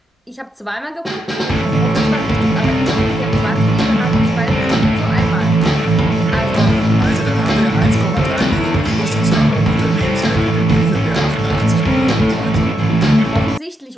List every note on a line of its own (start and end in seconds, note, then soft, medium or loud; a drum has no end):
1.05 snare medium
1.28 snare medium
1.39 snare loud
1.49 1.60 A1 medium
1.49 1.59 A2 medium
1.49 1.61 E3 loud
1.49 5.12 E4 medium
1.49 5.13 A4 medium
1.49 5.14 C#5 medium
1.49 kick loud
1.49 open hi-hat medium
1.61 muted distorted electric guitar stroke medium
1.61 muted fingered electric bass stroke soft
1.72 1.83 A1 medium
1.72 1.83 A2 medium
1.72 1.84 E3 medium
1.72 open hi-hat medium
1.84 1.95 A1 medium
1.84 1.95 A2 medium
1.84 1.96 E3 medium
1.95 2.06 D2 medium
1.95 2.06 D3 medium
1.95 2.07 A3 loud
1.95 snare loud
1.95 clap medium
1.95 open hi-hat medium
2.07 muted distorted electric guitar stroke medium
2.07 muted fingered electric bass stroke soft
2.17 2.28 A1 medium
2.17 2.28 A2 medium
2.17 2.29 E3 medium
2.17 open hi-hat medium
2.29 2.40 A1 medium
2.29 2.39 A2 medium
2.29 2.39 E3 medium
2.29 kick loud
2.40 2.53 A1 medium
2.40 2.50 A2 medium
2.40 2.52 E3 medium
2.40 open hi-hat medium
2.51 muted distorted electric guitar stroke medium
2.51 muted fingered electric bass stroke soft
2.51 snare soft
2.62 2.85 C2 loud
2.62 2.85 C3 medium
2.62 2.86 G3 medium
2.62 2.86 C4 loud
2.62 kick medium
2.62 open hi-hat medium
2.87 2.98 A1 medium
2.87 2.98 A2 medium
2.87 2.96 E3 medium
2.87 snare loud
2.87 clap loud
2.87 open hi-hat medium
2.96 3.09 A2 medium
2.96 3.08 A3 medium
2.96 3.09 E4 loud
2.96 kick loud
3.09 3.21 A1 medium
3.09 3.20 A2 medium
3.09 3.20 E3 medium
3.09 open hi-hat medium
3.21 3.32 A1 medium
3.21 3.32 A2 medium
3.21 3.33 E3 medium
3.32 3.44 A1 medium
3.32 3.44 A2 loud
3.32 3.45 E3 loud
3.32 kick loud
3.32 open hi-hat medium
3.45 muted distorted electric guitar stroke medium
3.45 muted fingered electric bass stroke soft
3.55 3.67 A1 medium
3.55 3.66 A2 medium
3.55 3.67 E3 medium
3.55 open hi-hat medium
3.68 3.79 A1 medium
3.68 3.78 A2 medium
3.68 3.79 E3 medium
3.78 3.90 D2 medium
3.78 3.90 D3 medium
3.78 3.90 A3 medium
3.78 snare loud
3.78 clap medium
3.78 open hi-hat medium
3.91 muted distorted electric guitar stroke medium
3.91 muted fingered electric bass stroke soft
4.01 4.12 A1 medium
4.01 4.13 A2 medium
4.01 4.14 E3 medium
4.01 open hi-hat medium
4.13 4.24 A1 medium
4.13 4.25 A2 medium
4.13 4.25 E3 loud
4.13 kick loud
4.24 4.36 A1 medium
4.24 4.36 A2 medium
4.24 4.37 E3 medium
4.24 open hi-hat medium
4.37 muted fingered electric bass stroke soft
4.37 muted distorted electric guitar stroke medium
4.47 4.69 C2 medium
4.47 4.71 C3 medium
4.47 4.71 G3 medium
4.47 4.60 A5 medium
4.47 kick medium
4.47 open hi-hat medium
4.51 4.72 C4 medium
4.61 4.71 F#5 medium
4.70 4.81 A1 medium
4.70 4.83 A2 medium
4.70 4.82 E3 medium
4.70 5.14 E5 medium
4.70 snare loud
4.70 clap loud
4.70 open hi-hat medium
4.82 4.92 A2 medium
4.82 4.93 A3 medium
4.82 4.94 E4 loud
4.82 kick loud
4.93 5.04 A1 medium
4.93 5.05 A2 medium
4.93 5.06 E3 medium
4.93 snare soft
4.93 open hi-hat medium
5.05 5.16 A1 medium
5.05 5.16 A2 medium
5.05 5.18 E3 medium
5.13 5.26 A1 medium
5.13 5.28 A2 loud
5.13 8.79 E4 medium
5.13 8.80 A4 medium
5.18 5.29 E3 loud
5.18 8.82 C#5 medium
5.18 kick loud
5.18 open hi-hat medium
5.27 muted fingered electric bass stroke soft
5.27 muted distorted electric guitar stroke medium
5.38 5.49 A1 medium
5.38 5.50 A2 medium
5.38 5.51 E3 medium
5.38 open hi-hat medium
5.49 5.60 A1 medium
5.49 5.63 A2 medium
5.49 5.63 E3 medium
5.60 5.72 D2 loud
5.60 5.74 D3 medium
5.60 5.74 A3 loud
5.60 clap medium
5.65 snare loud
5.65 open hi-hat medium
5.73 muted fingered electric bass stroke soft
5.73 muted distorted electric guitar stroke medium
5.84 5.96 A1 medium
5.84 5.96 A2 medium
5.84 5.97 E3 medium
5.88 open hi-hat medium
5.98 6.08 A1 medium
5.98 6.08 A2 medium
5.98 6.09 E3 loud
5.98 kick loud
6.08 6.18 A1 medium
6.08 6.20 A2 medium
6.08 6.21 E3 medium
6.08 open hi-hat medium
6.19 muted fingered electric bass stroke soft
6.19 muted distorted electric guitar stroke medium
6.32 6.52 C2 loud
6.32 6.54 C3 medium
6.32 6.54 G3 medium
6.32 6.55 C4 loud
6.32 kick medium
6.32 open hi-hat medium
6.53 6.64 A1 medium
6.53 6.67 A2 medium
6.53 clap medium
6.57 6.67 E3 medium
6.57 snare loud
6.57 open hi-hat medium
6.67 6.76 A2 medium
6.67 6.78 A3 medium
6.67 6.79 E4 loud
6.67 kick loud
6.76 6.88 A1 medium
6.76 6.90 A2 medium
6.80 6.90 E3 medium
6.80 snare soft
6.80 open hi-hat medium
6.89 7.00 A1 medium
6.89 7.01 A2 medium
6.89 7.02 E3 medium
7.02 7.11 A1 medium
7.02 7.12 A2 medium
7.02 7.13 E3 loud
7.02 kick loud
7.02 open hi-hat medium
7.12 muted fingered electric bass stroke soft
7.12 muted distorted electric guitar stroke medium
7.22 7.33 A1 medium
7.22 7.36 A2 medium
7.22 open hi-hat medium
7.27 7.37 E3 medium
7.34 7.44 A1 medium
7.34 7.48 A2 medium
7.38 7.48 E3 medium
7.45 7.56 D2 medium
7.45 7.58 D3 medium
7.45 snare loud
7.45 clap loud
7.45 open hi-hat medium
7.50 7.59 A3 loud
7.58 muted fingered electric bass stroke soft
7.58 muted distorted electric guitar stroke medium
7.69 7.80 A1 medium
7.69 7.81 A2 medium
7.69 7.83 E3 medium
7.69 open hi-hat medium
7.81 7.92 A1 loud
7.81 7.93 A2 medium
7.81 7.94 E3 medium
7.81 kick loud
7.93 8.04 A1 medium
7.93 8.04 A2 medium
7.93 8.06 E3 medium
7.93 open hi-hat medium
8.05 muted fingered electric bass stroke soft
8.05 muted distorted electric guitar stroke medium
8.16 8.38 C2 medium
8.16 8.38 C3 medium
8.16 8.40 G3 medium
8.16 8.40 C4 loud
8.16 8.39 E5 medium
8.16 kick loud
8.16 open hi-hat medium
8.38 8.50 C2 medium
8.38 8.50 C3 medium
8.38 8.51 G3 loud
8.38 8.61 F#5 medium
8.38 snare loud
8.38 clap loud
8.38 open hi-hat medium
8.51 8.72 E2 medium
8.51 8.73 E3 medium
8.51 8.74 B3 medium
8.51 8.74 E4 loud
8.51 kick loud
8.63 8.84 G5 medium
8.63 snare soft
8.63 open hi-hat soft
8.74 8.85 G2 loud
8.74 8.85 G3 medium
8.74 8.86 D4 loud
8.74 kick loud
8.84 8.96 A1 medium
8.84 8.97 A2 loud
8.84 8.97 E3 loud
8.84 12.50 E4 medium
8.84 12.51 A4 medium
8.84 kick medium
8.84 crash loud
8.88 12.52 C#5 medium
9.00 muted distorted electric guitar stroke medium
9.09 9.21 A1 medium
9.09 9.20 A2 medium
9.09 9.21 E3 medium
9.09 open hi-hat medium
9.21 9.31 A1 medium
9.21 9.32 A2 medium
9.21 9.33 E3 medium
9.31 9.43 D2 medium
9.31 9.43 D3 loud
9.31 9.43 A3 loud
9.31 snare loud
9.31 clap medium
9.31 open hi-hat medium
9.43 muted fingered electric bass stroke soft
9.43 muted distorted electric guitar stroke medium
9.54 9.65 A1 medium
9.54 9.65 A2 medium
9.54 9.66 E3 medium
9.54 open hi-hat medium
9.66 9.76 A1 medium
9.66 9.77 A2 loud
9.66 9.78 E3 medium
9.66 kick loud
9.77 9.88 A1 medium
9.77 9.89 A2 medium
9.77 9.90 E3 medium
9.77 open hi-hat medium
9.90 muted fingered electric bass stroke soft
9.90 muted distorted electric guitar stroke medium
9.90 snare soft
9.99 10.22 C2 loud
9.99 10.23 C3 medium
9.99 10.24 G3 medium
9.99 10.24 C4 loud
9.99 kick loud
9.99 open hi-hat medium
10.22 10.34 A1 medium
10.22 10.36 A2 medium
10.22 10.36 E3 medium
10.22 snare loud
10.22 clap medium
10.22 open hi-hat medium
10.35 10.45 A2 loud
10.35 10.47 A3 medium
10.35 10.47 E4 medium
10.35 kick loud
10.46 10.57 A1 medium
10.46 10.57 A2 medium
10.46 10.58 E3 medium
10.46 open hi-hat medium
10.59 10.69 A1 medium
10.59 10.69 A2 medium
10.59 10.70 E3 medium
10.69 10.81 A1 medium
10.69 10.81 A2 medium
10.69 10.82 E3 loud
10.69 kick loud
10.69 open hi-hat medium
10.82 muted distorted electric guitar stroke medium
10.82 muted fingered electric bass stroke soft
10.93 11.04 A1 medium
10.93 11.04 A2 medium
10.93 11.04 E3 medium
10.93 open hi-hat medium
11.05 11.16 A1 medium
11.05 11.15 A2 medium
11.05 11.16 E3 medium
11.15 11.27 D2 loud
11.15 11.27 D3 medium
11.15 11.27 A3 loud
11.15 snare loud
11.15 clap medium
11.15 open hi-hat medium
11.28 muted distorted electric guitar stroke medium
11.28 muted fingered electric bass stroke soft
11.38 11.49 A1 medium
11.38 11.50 A2 medium
11.38 11.51 E3 medium
11.38 open hi-hat medium
11.50 11.60 A1 medium
11.50 11.62 A2 medium
11.50 11.62 E3 loud
11.50 kick loud
11.60 11.72 A1 medium
11.60 11.73 A2 medium
11.60 11.74 E3 medium
11.60 open hi-hat medium
11.73 muted fingered electric bass stroke soft
11.73 muted distorted electric guitar stroke medium
11.73 snare soft
11.85 12.05 C2 loud
11.85 12.08 C3 medium
11.85 12.08 G3 medium
11.85 12.09 C4 medium
11.85 kick loud
11.85 open hi-hat medium
12.05 12.18 A1 medium
12.05 12.20 A2 medium
12.05 snare loud
12.05 clap loud
12.05 open hi-hat medium
12.09 12.19 E3 medium
12.20 12.31 A2 medium
12.20 12.31 A3 medium
12.20 12.31 E4 medium
12.20 kick loud
12.31 12.42 A1 medium
12.31 12.43 A2 medium
12.31 12.43 E3 medium
12.31 snare soft
12.31 open hi-hat medium
12.42 12.54 A1 medium
12.42 12.54 A2 medium
12.42 12.55 E3 medium
12.53 12.66 A1 medium
12.53 12.66 A2 medium
12.53 12.67 E3 loud
12.53 13.58 E4 medium
12.53 13.58 A4 medium
12.53 13.58 C#5 medium
12.53 kick loud
12.53 open hi-hat medium
12.66 muted fingered electric bass stroke soft
12.66 muted distorted electric guitar stroke medium
12.78 12.88 A1 medium
12.78 12.89 A2 medium
12.78 12.89 E3 medium
12.78 open hi-hat medium
12.88 13.00 A1 medium
12.88 13.01 A2 medium
12.88 13.02 E3 medium
13.02 13.12 D2 medium
13.02 13.12 D3 medium
13.02 13.13 A3 medium
13.02 snare loud
13.02 clap medium
13.02 open hi-hat medium
13.12 muted fingered electric bass stroke soft
13.12 muted distorted electric guitar stroke medium
13.24 13.35 A1 medium
13.24 13.33 A2 medium
13.24 13.35 E3 medium
13.24 open hi-hat soft
13.34 13.46 A1 medium
13.34 13.46 A2 medium
13.34 13.47 E3 medium
13.34 kick loud
13.46 13.58 A1 medium
13.46 13.57 A2 medium
13.46 13.58 E3 medium
13.46 open hi-hat medium